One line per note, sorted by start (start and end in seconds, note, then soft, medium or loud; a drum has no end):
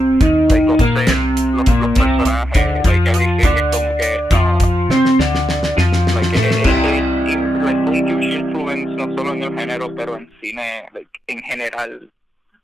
0.00 0.17 C2 medium
0.00 0.20 C3 medium
0.00 0.20 C4 medium
0.21 0.75 D#2 medium
0.21 0.78 D#3 medium
0.21 0.79 D#4 medium
0.21 kick medium
0.21 closed hi-hat medium
0.50 kick medium
0.50 closed hi-hat medium
0.79 1.06 A#2 medium
0.79 1.08 A#3 medium
0.79 1.08 A#4 medium
0.79 kick medium
0.79 closed hi-hat soft
1.07 1.63 C2 medium
1.07 1.66 C3 medium
1.07 1.67 C4 medium
1.07 snare loud
1.07 closed hi-hat medium
1.37 closed hi-hat medium
1.66 1.94 A#1 medium
1.66 1.96 A#2 medium
1.66 1.96 A#3 medium
1.66 kick loud
1.66 closed hi-hat medium
1.95 2.23 C2 medium
1.95 2.25 C3 medium
1.95 2.25 C4 medium
1.95 kick medium
1.95 closed hi-hat medium
2.25 2.52 C2 medium
2.25 2.50 C3 medium
2.25 closed hi-hat soft
2.55 2.82 D2 medium
2.55 2.83 D3 medium
2.55 2.84 D4 medium
2.55 kick medium
2.55 closed hi-hat medium
2.84 3.39 F2 medium
2.84 3.42 F3 medium
2.84 3.42 F4 medium
2.84 kick medium
2.84 closed hi-hat medium
3.14 closed hi-hat medium
3.43 4.27 D2 medium
3.43 4.30 D3 medium
3.43 4.30 D4 medium
3.43 kick medium
3.43 closed hi-hat medium
3.72 closed hi-hat medium
4.02 closed hi-hat medium
4.31 4.85 F2 medium
4.31 4.89 F3 medium
4.31 4.89 F4 medium
4.31 kick medium
4.31 closed hi-hat medium
4.60 kick medium
4.60 closed hi-hat medium
4.89 5.16 C3 medium
4.89 5.18 C4 medium
4.89 5.18 C5 medium
4.89 snare soft
5.05 snare soft
5.19 5.73 D2 medium
5.19 5.76 D3 medium
5.19 5.76 D4 medium
5.19 snare medium
5.35 snare soft
5.49 snare medium
5.63 snare medium
5.77 6.32 F2 medium
5.77 6.34 F3 medium
5.77 6.35 F4 medium
5.77 snare medium
5.93 snare medium
6.07 snare medium
6.22 snare medium
6.35 6.63 A2 medium
6.35 6.64 A3 medium
6.35 6.64 A4 medium
6.35 snare medium
6.51 snare medium
6.64 10.03 C2 medium
6.64 10.14 C3 medium
6.64 10.15 E3 medium
6.64 10.17 G3 medium
6.64 10.17 E4 medium
6.64 10.18 G4 medium
6.64 kick medium
6.64 crash medium